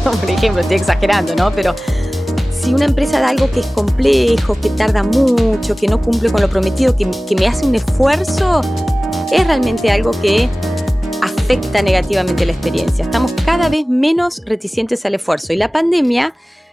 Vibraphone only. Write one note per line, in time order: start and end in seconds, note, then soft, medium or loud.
0.00 0.25 F5 loud
0.27 0.60 G5 loud
0.63 1.29 D#5 loud
1.28 1.64 D5 loud
1.63 1.89 C5 loud
1.88 3.59 A#4 medium
8.13 8.64 D#5 medium
8.63 9.09 G5 loud
9.13 9.64 G5 loud
9.63 9.89 F5 loud
9.88 10.84 D#5 medium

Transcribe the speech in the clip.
por ejemplo, estoy exagerando, ¿no? Pero si una empresa da algo que es complejo, que tarda mucho, que no cumple con lo prometido, que, que me hace un esfuerzo, es realmente algo que afecta negativamente la experiencia. Estamos cada vez menos reticentes al esfuerzo y la pandemia,